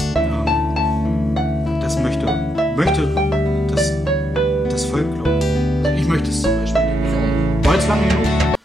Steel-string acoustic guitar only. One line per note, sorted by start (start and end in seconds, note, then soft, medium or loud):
0.00 0.14 D2 medium
0.00 0.15 D3 medium
0.00 0.12 A3 medium
0.00 0.15 D4 soft
0.00 0.12 F#4 medium
0.15 2.53 D2 medium
0.15 1.05 E3 soft
0.15 0.45 A3 soft
0.15 0.75 C#4 soft
0.15 1.66 E4 medium
0.46 1.35 A3 medium
0.76 1.96 C#4 soft
1.05 2.24 E3 medium
1.36 2.52 A3 medium
1.66 2.54 E4 medium
1.97 2.52 C#4 soft
2.25 2.52 E3 medium
2.55 2.84 D2 medium
2.55 2.85 E4 medium
2.85 5.24 D2 medium
2.85 4.33 G4 medium
3.16 4.04 G3 soft
3.46 4.64 B3 medium
3.75 4.94 E3 medium
4.05 5.55 G3 soft
4.35 5.21 G4 soft
4.65 5.54 B3 medium
4.95 5.21 E3 medium
5.26 6.45 D2 medium
5.26 5.41 E4 medium
5.41 6.45 G4 medium
5.55 6.41 B3 medium
5.85 6.41 D4 medium
6.15 6.45 D3 medium
6.45 7.64 A2 medium
6.45 7.65 E4 medium
6.75 7.61 A3 soft
7.05 7.61 C#4 soft
7.34 7.61 E3 soft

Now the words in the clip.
ähm, das möchte, möchte das, das Volk, glaube ich, nicht. Also ich möchte es zum Beispiel nicht mehr. Ich auch nicht. War jetzt lange genug,